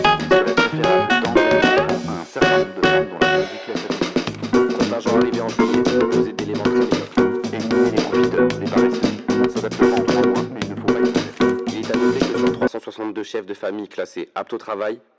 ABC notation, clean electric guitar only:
X:1
M:4/4
L:1/16
Q:"Swing 16ths" 1/4=114
K:Abdor
V:1 name="Clean electric guitar"
z2 [GAd] z3 [GAd] z3 [GAd]2 [GAe] [GAd] z2 | z2 [GAd]2 z [GAd]2 z [GAd]2 z6 | z2 [CGB] z3 [CGB]2 z2 [CGB]2 [CGc] [CGB]2 z | z2 [CGB] z3 [CGB] z3 [CGB] z2 [CGB] z [CGc] |
z2 [CGB] z3 [CGB] z3 [CGB] z [CGc] [CGB] z2 | z2 [CGB] z3 [CGB] z3 [CGB] z2 [CGB] z [CGc] |]